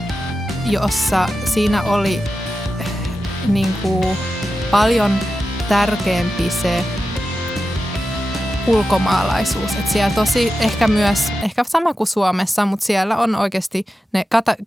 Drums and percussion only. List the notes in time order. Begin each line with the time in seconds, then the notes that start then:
0.09 kick, open hi-hat
0.49 snare, open hi-hat
0.88 kick, open hi-hat
1.08 kick
1.27 snare, open hi-hat
1.47 kick
1.66 kick, open hi-hat
2.06 snare, open hi-hat
2.26 kick
2.46 open hi-hat
2.66 kick
2.86 snare, open hi-hat
3.05 kick
3.25 kick, open hi-hat
3.64 snare, open hi-hat
3.84 snare
4.03 kick, crash
4.42 snare, open hi-hat
4.62 kick
4.82 kick, open hi-hat
5.21 snare, open hi-hat
5.40 kick
5.60 kick, open hi-hat
5.99 snare, open hi-hat
6.19 kick
6.38 kick, open hi-hat
6.78 snare, open hi-hat
6.98 kick
7.16 kick, crash
7.56 snare, open hi-hat
7.76 kick
7.95 kick, open hi-hat
8.34 snare, open hi-hat
8.54 kick
8.73 kick, open hi-hat
9.11 snare, open hi-hat
9.31 kick
9.51 kick, snare
9.71 snare
9.91 snare
10.11 snare
10.29 kick, crash
10.68 snare, crash
10.88 kick
11.07 kick, crash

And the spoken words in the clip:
jossa siinä oli niin kuin paljon tärkeämpi se ulkomaalaisuus. Että siellä tosi ehkä myös, ehkä sama kuin Suomessa, mutta siellä on oikeasti ne kate-